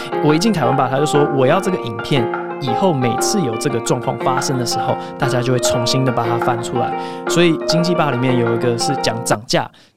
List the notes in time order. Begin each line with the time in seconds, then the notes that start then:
Already playing: A#2 A#3 C4 G4 D5 F5
0.12 F3 G#4, calabash thump
0.29 calabash click
0.46 C5, calabash thump
0.63 C4 G#4, calabash click
0.73 calabash click
0.81 calabash thump, calabash click
0.97 G4
1.14 A#2, calabash thump, calabash click
1.23 calabash click
1.48 D5, calabash thump
1.57 calabash click
1.65 A#3
1.82 calabash thump
1.99 F5, calabash click
2.16 F3 G#4, calabash thump, calabash click
2.34 calabash click
2.50 C5, calabash thump
2.67 C4 G#4
2.85 calabash thump
3.02 G4
3.18 A#2, calabash thump, calabash click
3.52 D5, calabash thump
3.69 A#3, calabash thump
3.86 calabash click
4.03 F5, calabash click
4.20 F3, calabash thump
4.29 calabash click
4.37 F4, calabash click
4.54 F4
4.63 calabash thump, calabash click
4.71 C4
4.80 calabash click
4.88 A#4, calabash click
5.05 calabash thump
5.22 A#2, calabash click
5.31 calabash click
5.48 calabash thump
5.56 D#5, calabash click
5.65 calabash click
5.73 A#3, calabash click
5.90 D5, calabash thump, calabash click
6.07 A#4, calabash click
6.24 F3, calabash thump
6.41 F4, calabash click
6.58 F4
6.67 calabash thump, calabash click
6.75 C4
6.84 calabash click
6.92 A#4, calabash click
7.10 calabash thump
7.27 A#2, calabash click
7.53 calabash thump
7.61 D#5, calabash click
7.70 calabash click
7.78 A#3, calabash click
7.95 D5, calabash thump, calabash click
8.12 A#4, calabash click
8.29 F3, calabash thump
8.38 calabash click
8.46 F4, calabash click
8.63 F4
8.73 calabash thump, calabash click
8.80 C4
8.90 calabash click
8.97 A#4, calabash click
9.15 calabash thump
9.31 A#2